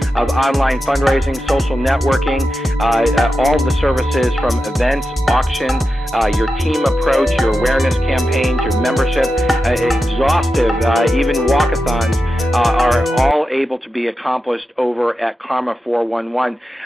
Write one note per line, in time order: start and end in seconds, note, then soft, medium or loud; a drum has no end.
0.00 6.33 D3 medium
0.00 7.06 D4 medium
0.00 6.33 A4 medium
0.00 13.31 F#5 medium
0.00 13.31 B5 medium
0.00 kick loud
0.00 open hi-hat soft
0.00 shaker soft
0.17 low woodblock medium
0.27 0.38 D2 medium
0.27 shaker medium
0.43 open hi-hat soft
0.43 shaker soft
0.54 kick loud
0.54 open hi-hat medium
0.54 shaker soft
0.70 shaker soft
0.81 shaker medium
0.94 1.03 A1 loud
0.94 open hi-hat soft
0.94 shaker soft
1.07 kick loud
1.07 snare medium
1.07 open hi-hat soft
1.07 shaker soft
1.21 1.30 D2 loud
1.21 open hi-hat soft
1.34 shaker medium
1.47 1.56 A1 medium
1.47 open hi-hat soft
1.47 low woodblock medium
1.47 shaker soft
1.59 kick loud
1.59 open hi-hat soft
1.59 shaker soft
1.85 1.96 D2 loud
1.85 shaker medium
2.00 2.09 D2 medium
2.00 open hi-hat soft
2.00 shaker soft
2.12 kick loud
2.12 open hi-hat soft
2.12 shaker soft
2.27 low woodblock medium
2.38 2.49 D2 medium
2.38 shaker medium
2.54 open hi-hat soft
2.54 shaker soft
2.65 kick loud
2.65 open hi-hat medium
2.65 shaker soft
2.81 shaker soft
2.92 shaker medium
3.05 3.14 A1 medium
3.05 open hi-hat soft
3.05 shaker soft
3.17 kick loud
3.17 snare medium
3.17 open hi-hat soft
3.17 shaker soft
3.32 open hi-hat soft
3.43 3.54 D1 medium
3.43 shaker medium
3.58 4.17 D2 medium
3.58 open hi-hat soft
3.58 shaker soft
3.70 kick loud
3.70 open hi-hat medium
3.70 shaker soft
3.98 shaker medium
4.11 open hi-hat soft
4.11 shaker soft
4.23 kick loud
4.23 open hi-hat soft
4.23 shaker soft
4.38 low woodblock medium
4.48 4.59 D2 loud
4.48 shaker medium
4.64 open hi-hat soft
4.64 shaker soft
4.75 kick loud
4.75 open hi-hat medium
4.75 shaker soft
4.91 shaker soft
5.02 shaker medium
5.16 5.25 A1 loud
5.16 open hi-hat soft
5.16 shaker soft
5.28 kick loud
5.28 snare medium
5.28 open hi-hat soft
5.28 shaker soft
5.42 5.51 D2 loud
5.42 open hi-hat soft
5.42 shaker soft
5.55 shaker medium
5.69 5.77 A1 loud
5.69 open hi-hat soft
5.69 low woodblock medium
5.69 shaker soft
5.80 kick loud
5.80 open hi-hat soft
5.80 shaker soft
6.08 shaker medium
6.21 6.54 E1 medium
6.21 open hi-hat soft
6.21 shaker soft
6.33 13.31 E3 medium
6.33 7.38 E4 loud
6.33 kick loud
6.33 open hi-hat soft
6.33 shaker soft
6.44 10.96 G4 medium
6.44 low woodblock medium
6.54 13.31 E4 medium
6.59 6.70 E2 loud
6.59 high bongo medium
6.59 shaker medium
6.74 8.79 B4 medium
6.74 open hi-hat soft
6.74 shaker soft
6.86 kick loud
6.86 open hi-hat medium
6.86 shaker soft
7.02 shaker soft
7.12 7.39 D5 loud
7.12 8.17 E5 medium
7.12 shaker medium
7.26 7.35 B1 loud
7.26 open hi-hat soft
7.26 high bongo medium
7.26 high conga medium
7.26 shaker soft
7.38 8.43 E4 medium
7.38 7.93 C5 loud
7.38 kick loud
7.38 snare medium
7.38 open hi-hat soft
7.38 shaker soft
7.52 open hi-hat soft
7.52 high bongo soft
7.52 high conga medium
7.52 low conga medium
7.64 7.75 E1 medium
7.64 shaker medium
7.79 8.38 E2 loud
7.79 9.64 D5 medium
7.79 open hi-hat soft
7.79 shaker soft
7.91 8.20 B4 medium
7.91 kick loud
7.91 open hi-hat medium
7.91 shaker soft
8.17 8.46 A4 medium
8.17 9.22 E5 medium
8.17 shaker medium
8.32 open hi-hat soft
8.32 shaker soft
8.43 9.48 E4 loud
8.43 8.66 G4 medium
8.43 kick loud
8.43 open hi-hat medium
8.43 shaker soft
8.59 low woodblock medium
8.64 8.72 C5 medium
8.69 8.80 E2 medium
8.69 10.28 B4 loud
8.69 high bongo medium
8.69 shaker medium
8.85 10.90 B4 medium
8.85 open hi-hat soft
8.85 shaker soft
8.96 kick loud
8.96 open hi-hat medium
8.96 shaker soft
9.12 shaker soft
9.22 10.28 E5 medium
9.22 shaker medium
9.37 9.46 B1 medium
9.37 open hi-hat soft
9.37 high bongo medium
9.37 high conga soft
9.37 shaker soft
9.49 10.54 E4 medium
9.49 kick medium
9.49 snare medium
9.49 open hi-hat medium
9.49 shaker soft
9.63 9.72 E2 loud
9.63 open hi-hat soft
9.75 high bongo medium
9.75 high conga medium
9.75 low conga medium
9.75 shaker medium
9.89 9.98 B1 medium
9.89 11.75 D5 medium
9.89 open hi-hat soft
9.89 low woodblock medium
9.89 shaker soft
10.02 kick loud
10.02 open hi-hat medium
10.02 shaker soft
10.27 10.38 E2 loud
10.27 11.33 E5 medium
10.27 high bongo medium
10.27 high conga medium
10.27 shaker medium
10.42 10.51 E2 medium
10.42 open hi-hat soft
10.42 shaker soft
10.54 11.59 E4 loud
10.54 11.29 A4 medium
10.54 kick medium
10.54 open hi-hat medium
10.54 shaker soft
10.69 low woodblock medium
10.79 10.91 E2 loud
10.79 13.31 A4 medium
10.79 high bongo medium
10.79 shaker medium
10.95 13.00 B4 medium
10.95 open hi-hat soft
10.95 shaker soft
11.07 kick loud
11.07 open hi-hat medium
11.07 shaker soft
11.23 shaker soft
11.33 11.88 G4 medium
11.33 12.38 E5 medium
11.33 shaker medium
11.48 11.56 B1 loud
11.48 open hi-hat soft
11.48 high bongo medium
11.48 high conga medium
11.48 shaker soft
11.60 12.65 E4 medium
11.60 kick loud
11.60 snare medium
11.60 open hi-hat medium
11.60 shaker soft
11.74 open hi-hat soft
11.74 high bongo soft
11.74 high conga medium
11.74 low conga medium
11.86 11.96 E1 medium
11.86 12.41 A4 loud
11.86 shaker medium
12.00 12.60 E2 medium
12.00 13.31 D5 medium
12.00 open hi-hat soft
12.00 shaker soft
12.12 kick loud
12.12 open hi-hat medium
12.12 shaker soft
12.39 13.31 B4 loud
12.39 13.31 E5 medium
12.39 shaker medium
12.53 open hi-hat soft
12.53 shaker soft
12.65 13.31 E4 loud
12.65 kick medium
12.65 open hi-hat medium
12.65 shaker soft
12.79 open hi-hat soft
12.79 low woodblock medium
12.91 13.02 E2 loud
12.91 high bongo medium
12.91 low conga medium
12.91 shaker medium
13.06 13.31 B4 medium
13.06 open hi-hat soft
13.06 shaker soft
13.17 kick loud
13.17 open hi-hat medium
13.17 shaker soft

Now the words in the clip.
of online fundraising, social networking, uh, uh, all of the services from events, auction, uh, your team approach, your awareness campaigns, your membership, uh, exhaustive, even walkathons are all able to be accomplished over at Karma 411.